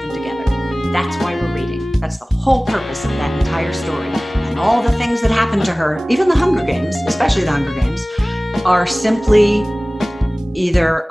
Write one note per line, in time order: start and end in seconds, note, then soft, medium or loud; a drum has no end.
0.00 0.44 A#1 medium
0.00 0.47 A#4 loud
0.09 0.44 C4 medium
0.09 0.44 C#4 medium
0.09 0.44 G#4 medium
0.09 closed hi-hat medium
0.46 0.82 A#1 medium
0.46 1.81 C4 medium
0.46 1.82 C#4 medium
0.46 1.82 G#4 medium
0.46 kick loud
0.46 closed hi-hat medium
0.51 0.69 A#4 medium
0.71 1.05 G#4 medium
0.84 1.38 F2 medium
0.84 closed hi-hat medium
1.08 1.23 D#4 medium
1.20 1.44 G#3 medium
1.20 1.45 C#4 medium
1.20 1.45 F4 medium
1.20 snare loud
1.20 closed hi-hat medium
1.25 1.95 F4 medium
1.41 1.91 A#1 medium
1.57 closed hi-hat medium
1.79 snare soft
1.94 2.13 A#1 medium
1.94 kick medium
1.94 closed hi-hat medium
2.31 3.01 A#1 medium
2.31 kick medium
2.31 closed hi-hat medium
2.51 kick medium
2.51 snare soft
2.67 2.91 G#3 medium
2.67 2.92 C#4 medium
2.67 2.92 F4 medium
2.67 3.06 F4 medium
2.67 snare loud
2.67 closed hi-hat medium
2.71 3.05 C#5 medium
3.03 3.23 C#2 medium
3.03 3.38 A#3 medium
3.03 3.38 C#4 medium
3.03 3.38 G#4 medium
3.03 closed hi-hat medium
3.09 3.41 F4 medium
3.09 3.43 C#5 medium
3.25 3.40 D#2 medium
3.39 4.31 D#2 loud
3.39 4.75 C#4 medium
3.39 4.75 F4 medium
3.39 4.75 F#4 medium
3.39 kick loud
3.39 closed hi-hat medium
3.46 3.78 A#4 medium
3.46 3.79 C#5 medium
3.78 closed hi-hat medium
3.82 4.14 C#4 medium
3.82 4.16 A#4 medium
4.14 4.38 D#3 medium
4.14 4.38 A#3 medium
4.14 4.39 C#4 medium
4.14 4.39 F#4 medium
4.14 snare loud
4.14 closed hi-hat medium
4.18 4.51 C#4 medium
4.18 4.53 A#4 medium
4.35 4.70 D#2 medium
4.35 kick medium
4.51 closed hi-hat medium
4.56 4.88 C#4 medium
4.56 4.90 A#4 medium
4.71 muted fingered electric bass stroke soft
4.88 5.07 D#2 medium
4.88 kick loud
4.88 closed hi-hat medium
4.93 5.62 A#4 medium
5.09 muted fingered electric bass stroke soft
5.25 6.31 D#2 medium
5.25 kick medium
5.25 closed hi-hat medium
5.47 snare soft
5.61 5.85 D#3 medium
5.61 5.85 A#3 medium
5.61 5.85 C#4 medium
5.61 5.86 F#4 medium
5.61 snare loud
5.61 closed hi-hat medium
5.96 6.31 C#4 medium
5.96 6.31 F4 medium
5.96 6.31 F#4 medium
5.96 closed hi-hat medium
6.34 6.69 A#1 medium
6.34 7.69 C4 medium
6.34 7.69 C#4 medium
6.34 7.69 G#4 medium
6.34 kick loud
6.34 closed hi-hat medium
6.40 6.57 G#5 loud
6.58 6.73 F5 medium
6.71 7.25 F2 medium
6.71 closed hi-hat medium
6.76 6.93 D#5 medium
6.95 7.10 F5 medium
7.07 7.31 G#3 medium
7.07 7.32 C#4 medium
7.07 7.32 F4 medium
7.07 7.29 D#5 medium
7.07 snare loud
7.07 closed hi-hat medium
7.28 7.78 A#1 medium
7.28 7.46 C#5 medium
7.28 kick medium
7.45 7.66 A#4 medium
7.45 closed hi-hat medium
7.67 7.82 C#5 medium
7.82 8.01 A#1 medium
7.82 8.19 A#4 medium
7.82 kick loud
7.82 closed hi-hat medium
8.18 9.24 A#1 medium
8.18 10.36 A#4 medium
8.18 kick medium
8.18 closed hi-hat medium
8.54 8.78 G#3 medium
8.54 8.78 C#4 medium
8.54 8.79 F4 medium
8.54 snare loud
8.54 closed hi-hat medium
8.90 9.24 C4 medium
8.90 9.25 C#4 medium
8.90 9.25 G#4 medium
8.90 closed hi-hat medium
9.13 snare soft
9.26 10.17 A#1 loud
9.26 10.62 C4 medium
9.26 10.62 C#4 medium
9.26 10.62 G#4 loud
9.26 kick loud
9.26 closed hi-hat medium
9.64 closed hi-hat medium
10.00 10.24 G#3 medium
10.00 10.25 C#4 medium
10.00 10.25 F4 medium
10.00 snare loud
10.00 closed hi-hat medium
10.21 10.56 A#1 loud
10.21 kick medium
10.38 closed hi-hat medium
10.58 muted fingered electric bass stroke soft
10.74 10.93 A#1 medium
10.74 kick loud
10.74 closed hi-hat medium
10.94 muted fingered electric bass stroke soft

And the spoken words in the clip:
them together? That's why we're reading. That's the whole purpose of that entire story. And all the things that happened to her, even the Hunger Games, especially the Hunger Games, are simply either